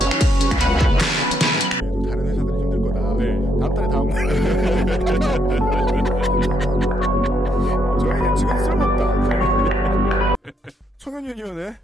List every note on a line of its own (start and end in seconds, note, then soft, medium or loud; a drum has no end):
0.00 1.77 F#3 medium
0.00 0.53 C#4 medium
0.00 1.77 C#4 medium
0.00 1.79 B4 medium
0.00 0.53 C#5 medium
0.00 open hi-hat loud
0.11 finger snap medium
0.21 kick loud
0.21 closed hi-hat medium
0.21 ride medium
0.41 closed hi-hat medium
0.51 0.90 C#2 loud
0.51 finger snap medium
0.51 kick medium
0.51 closed hi-hat medium
0.60 1.73 B3 medium
0.60 0.78 F#4 medium
0.60 1.73 B4 medium
0.60 0.78 C#5 medium
0.60 0.78 F#5 medium
0.60 closed hi-hat medium
0.60 ride soft
0.81 0.86 F#4 medium
0.81 0.86 C#5 medium
0.81 0.86 F#5 medium
0.81 kick loud
0.91 1.01 F#1 loud
1.01 snare loud
1.01 clap medium
1.01 closed hi-hat medium
1.01 ride medium
1.31 closed hi-hat medium
1.41 snare medium
1.41 closed hi-hat medium
1.41 ride soft
1.61 open hi-hat loud
1.71 finger snap medium
1.81 4.99 F#1 medium
1.81 4.97 C#3 medium
1.81 8.17 F#3 medium
1.81 4.97 A3 medium
1.81 8.17 F#4 medium
1.81 2.33 A4 medium
1.81 4.97 A4 medium
1.81 crash medium
1.81 downlifter medium
2.11 finger snap medium
2.41 2.93 C#5 medium
2.91 finger snap medium
3.01 3.73 B4 medium
3.31 finger snap medium
3.71 finger snap medium
3.81 4.93 A4 medium
4.91 finger snap medium
5.01 8.19 F#1 medium
5.01 8.18 D3 medium
5.01 10.35 B3 medium
5.01 5.53 F#4 medium
5.01 8.18 B4 medium
5.31 finger snap medium
5.61 6.13 A4 medium
6.11 finger snap medium
6.21 6.93 B4 medium
6.51 finger snap medium
6.91 finger snap medium
7.01 8.13 C#5 medium
8.11 finger snap medium
8.21 10.35 G1 medium
8.21 10.35 E3 medium
8.21 10.35 G3 medium
8.21 10.35 F#4 medium
8.21 10.35 G4 medium
8.21 8.73 B4 medium
8.51 finger snap medium
8.81 9.33 D5 medium
9.31 finger snap medium
9.41 10.13 C#5 medium
9.71 finger snap medium
10.11 finger snap medium
10.21 10.35 B4 medium